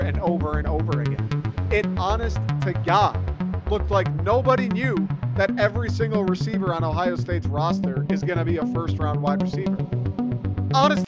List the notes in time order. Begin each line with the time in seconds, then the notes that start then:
0.01 F#2
0.14 D2
0.27 F#3
0.40 F#2
0.53 D2
0.66 D2
0.79 A2
0.92 D3
1.05 C#3
1.18 A2
1.31 D3
1.44 A2
1.57 F#2
1.70 D2
1.83 F#3
1.97 F#2
2.10 D2
2.23 D2
2.36 A2
2.49 D3
2.62 C#3
2.75 A2
2.88 D3
3.01 A2
3.14 F#2
3.27 D2
3.40 F#3
3.53 F#2
3.66 D2
3.79 D2
3.92 A2
4.06 D3
4.19 G2
4.32 G2
4.45 D3
4.58 G3
4.71 F#3
4.84 D3
4.97 G3
5.10 D3
5.23 B2
5.36 G2
5.49 B3
5.62 B2
5.75 G2
5.88 G2
6.01 D3
6.14 G3
6.27 F#3
6.41 D3
6.54 G3
6.67 D3
6.79 B2
6.92 G2
7.06 B3
7.18 B2
7.31 G2
7.45 G2
7.58 D3
7.70 G3
7.84 F#3
7.96 D3
8.09 G3
8.22 D3
8.36 B2
8.49 G2
8.62 B3
8.75 B2
8.88 G2
9.01 G2
9.14 D3
9.27 G3
9.40 F#3
9.53 D3
9.66 G3
9.79 D3
9.92 B2
10.05 G2
10.19 B3
10.32 B2
10.44 G2
10.57 G2
10.71 D3
10.84 G3
10.97 F#3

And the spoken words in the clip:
and over and over again. It, honest to God, looked like nobody knew that every single receiver on Ohio State's roster is going to be a first round wide receiver. Honest